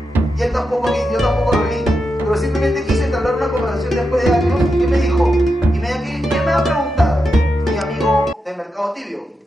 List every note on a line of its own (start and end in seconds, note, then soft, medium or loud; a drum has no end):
0.00 1.53 D2 medium
0.00 0.81 D5 medium
0.15 0.43 D2 medium
0.15 frame drum medium
0.15 darbuka dum medium
0.34 darbuka ka soft
0.51 1.05 D2 medium
0.51 darbuka ka soft
0.69 darbuka ka soft
0.84 1.55 C#5 medium
0.84 1.25 C#5 medium
0.84 darbuka tek medium
0.84 frame drum medium
1.19 1.46 A1 medium
1.19 2.18 D5 medium
1.19 darbuka ka soft
1.52 1.79 D2 medium
1.52 6.98 D2 medium
1.52 1.92 A#4 medium
1.52 1.88 A#4 medium
1.52 frame drum medium
1.52 darbuka dum loud
1.86 2.68 D2 medium
1.86 2.89 A4 medium
1.86 2.57 A4 medium
1.86 frame drum medium
1.86 darbuka dum loud
2.05 darbuka ka soft
2.20 darbuka tek medium
2.20 frame drum medium
2.55 3.80 G4 medium
2.55 2.89 G4 medium
2.55 darbuka ka soft
2.72 darbuka ka soft
2.89 3.16 D2 medium
2.89 4.06 A4 medium
2.89 3.93 A4 medium
2.89 frame drum medium
2.89 darbuka dum medium
3.23 4.04 D2 medium
3.23 darbuka ka soft
3.57 darbuka tek medium
3.57 frame drum medium
3.91 4.27 G4 medium
3.91 5.17 G4 medium
4.26 4.53 F2 loud
4.26 5.62 F4 medium
4.26 4.33 F4 medium
4.26 frame drum medium
4.26 darbuka dum medium
4.33 4.40 F4 medium
4.41 4.49 F4 medium
4.49 4.56 F4 soft
4.56 5.40 C#2 medium
4.56 4.65 F4 soft
4.56 darbuka dum medium
4.61 frame drum medium
4.66 4.72 F4 soft
4.72 4.79 F4 soft
4.77 4.87 F4 soft
4.77 darbuka ka soft
4.88 4.95 F4 soft
4.94 5.01 F4 soft
4.94 darbuka tek medium
4.94 frame drum medium
5.01 5.09 F4 soft
5.09 5.17 F4 soft
5.17 5.25 F4 medium
5.25 5.33 F4 soft
5.33 5.39 F4 medium
5.40 5.46 F4 medium
5.45 6.64 F4 medium
5.45 darbuka ka soft
5.62 6.70 D2 medium
5.62 darbuka dum medium
5.62 frame drum medium
5.96 darbuka ka soft
6.24 6.37 D5 medium
6.30 6.71 C#5 medium
6.30 6.65 C#5 medium
6.30 6.35 D5 medium
6.30 darbuka tek medium
6.30 frame drum medium
6.58 7.50 E5 medium
6.64 7.17 D5 loud
6.64 7.64 D5 medium
6.64 darbuka ka soft
6.98 7.25 D2 loud
6.98 8.33 D2 medium
6.98 darbuka dum loud
6.98 frame drum medium
7.15 7.34 C#5 medium
7.25 7.40 A4 medium
7.33 8.14 D2 loud
7.33 7.42 A#4 medium
7.33 7.73 A#4 medium
7.33 frame drum medium
7.33 darbuka dum medium
7.40 7.49 C#5 medium
7.48 7.70 A#4 medium
7.67 8.33 A4 medium
7.67 7.77 A4 medium
7.67 darbuka tek medium
7.67 frame drum medium
7.75 7.83 G4 medium
7.82 7.96 A4 medium
7.96 8.03 D5 medium
8.00 8.33 C#5 medium
8.00 darbuka ka soft
8.19 darbuka ka soft
8.27 8.33 E5 medium